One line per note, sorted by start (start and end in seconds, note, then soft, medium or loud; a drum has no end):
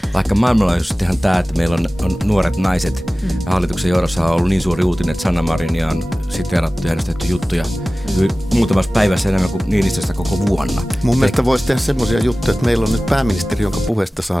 0.03 3.48 C3 medium
0.03 6.95 G3 medium
0.03 3.48 A#3 medium
0.03 3.48 D#4 medium
0.03 3.48 A#4 medium
0.03 kick loud
0.03 closed hi-hat medium
0.14 closed hi-hat medium
0.25 0.40 C2 medium
0.25 closed hi-hat medium
0.36 closed hi-hat soft
0.47 kick loud
0.47 closed hi-hat medium
0.58 closed hi-hat medium
0.69 0.83 C2 loud
0.69 closed hi-hat medium
0.80 closed hi-hat medium
0.90 kick loud
0.90 closed hi-hat medium
1.01 closed hi-hat soft
1.12 1.27 C2 medium
1.12 closed hi-hat medium
1.23 closed hi-hat soft
1.34 kick loud
1.34 closed hi-hat medium
1.45 closed hi-hat soft
1.56 1.70 C2 medium
1.56 closed hi-hat medium
1.67 closed hi-hat soft
1.77 kick loud
1.77 closed hi-hat medium
1.88 closed hi-hat soft
1.99 2.14 C2 medium
1.99 closed hi-hat medium
2.10 closed hi-hat soft
2.21 kick loud
2.21 closed hi-hat medium
2.32 closed hi-hat soft
2.43 2.57 C2 loud
2.43 closed hi-hat medium
2.54 closed hi-hat medium
2.64 kick loud
2.64 closed hi-hat medium
2.75 closed hi-hat soft
2.86 3.01 C2 medium
2.86 closed hi-hat medium
2.97 closed hi-hat soft
3.08 kick loud
3.08 closed hi-hat medium
3.19 closed hi-hat soft
3.30 3.44 C2 medium
3.30 closed hi-hat medium
3.40 closed hi-hat soft
3.51 10.43 D3 medium
3.51 6.96 B3 medium
3.51 13.89 F4 medium
3.51 6.96 B4 medium
3.51 kick loud
3.51 closed hi-hat medium
3.62 closed hi-hat soft
3.73 3.88 G1 medium
3.73 closed hi-hat medium
3.84 closed hi-hat soft
3.95 kick loud
3.95 closed hi-hat medium
4.06 closed hi-hat soft
4.17 4.31 G1 loud
4.17 closed hi-hat medium
4.27 closed hi-hat soft
4.38 kick loud
4.38 closed hi-hat medium
4.49 closed hi-hat soft
4.60 4.75 G1 medium
4.60 closed hi-hat medium
4.71 closed hi-hat soft
4.82 kick loud
4.82 closed hi-hat medium
4.93 closed hi-hat soft
5.03 5.18 G1 medium
5.03 closed hi-hat medium
5.14 closed hi-hat soft
5.25 kick loud
5.25 closed hi-hat medium
5.36 closed hi-hat soft
5.47 5.62 G1 loud
5.47 closed hi-hat medium
5.58 closed hi-hat soft
5.69 kick loud
5.69 closed hi-hat medium
5.79 closed hi-hat soft
5.90 6.05 G1 loud
5.90 closed hi-hat medium
6.01 closed hi-hat soft
6.12 kick loud
6.12 closed hi-hat medium
6.23 closed hi-hat soft
6.34 6.49 G1 medium
6.34 closed hi-hat medium
6.45 closed hi-hat soft
6.56 kick loud
6.56 closed hi-hat medium
6.67 closed hi-hat soft
6.77 6.92 G1 medium
6.77 closed hi-hat medium
6.88 closed hi-hat soft
6.99 10.44 F3 medium
6.99 10.44 A#3 medium
6.99 10.44 A#4 medium
6.99 kick loud
6.99 closed hi-hat medium
7.10 closed hi-hat soft
7.21 7.36 A#1 loud
7.21 open hi-hat loud
7.32 closed hi-hat soft
7.43 kick loud
7.43 closed hi-hat medium
7.54 closed hi-hat soft
7.64 7.79 A#1 loud
7.64 open hi-hat loud
7.75 closed hi-hat soft
7.86 kick loud
7.86 closed hi-hat medium
7.97 closed hi-hat soft
8.08 8.22 A#1 medium
8.08 open hi-hat loud
8.19 closed hi-hat soft
8.30 kick loud
8.30 closed hi-hat medium
8.40 closed hi-hat soft
8.51 8.66 A#1 medium
8.51 open hi-hat loud
8.62 closed hi-hat soft
8.73 kick loud
8.73 closed hi-hat medium
8.84 closed hi-hat soft
8.95 9.09 A#1 loud
8.95 open hi-hat loud
9.06 closed hi-hat soft
9.16 kick loud
9.16 closed hi-hat medium
9.27 closed hi-hat soft
9.38 9.53 A#1 loud
9.38 open hi-hat medium
9.49 closed hi-hat medium
9.60 kick loud
9.60 closed hi-hat medium
9.71 closed hi-hat soft
9.82 9.96 A#1 medium
9.82 open hi-hat loud
9.93 closed hi-hat soft
10.03 kick loud
10.03 closed hi-hat medium
10.14 closed hi-hat soft
10.25 10.40 A#1 medium
10.25 open hi-hat medium
10.36 closed hi-hat soft
10.47 13.89 D#3 medium
10.47 13.89 G#3 medium
10.47 13.89 C4 medium
10.47 13.89 C5 medium
10.47 kick loud
10.47 closed hi-hat medium
10.58 closed hi-hat medium
10.69 10.83 F1 loud
10.69 open hi-hat loud
10.79 closed hi-hat soft
10.90 kick loud
10.90 closed hi-hat medium
11.01 closed hi-hat medium
11.12 11.27 F1 loud
11.12 open hi-hat medium
11.23 closed hi-hat soft
11.34 kick loud
11.34 closed hi-hat medium
11.45 closed hi-hat soft
11.56 11.70 F1 medium
11.56 open hi-hat loud
11.66 closed hi-hat medium
11.77 kick loud
11.77 closed hi-hat medium
11.88 closed hi-hat soft
11.99 12.14 F1 medium
11.99 open hi-hat medium
12.10 closed hi-hat medium
12.21 kick loud
12.21 closed hi-hat medium
12.32 closed hi-hat medium
12.42 12.57 F1 loud
12.42 open hi-hat loud
12.53 closed hi-hat medium
12.64 kick loud
12.64 closed hi-hat medium
12.75 closed hi-hat medium
12.86 13.01 F1 loud
12.86 open hi-hat medium
12.97 closed hi-hat soft
13.08 kick loud
13.08 closed hi-hat medium
13.19 closed hi-hat soft
13.29 13.44 F2 loud
13.29 open hi-hat loud
13.40 closed hi-hat medium
13.51 kick loud
13.51 closed hi-hat medium
13.62 closed hi-hat medium
13.73 13.88 F1 medium
13.73 open hi-hat medium
13.84 closed hi-hat medium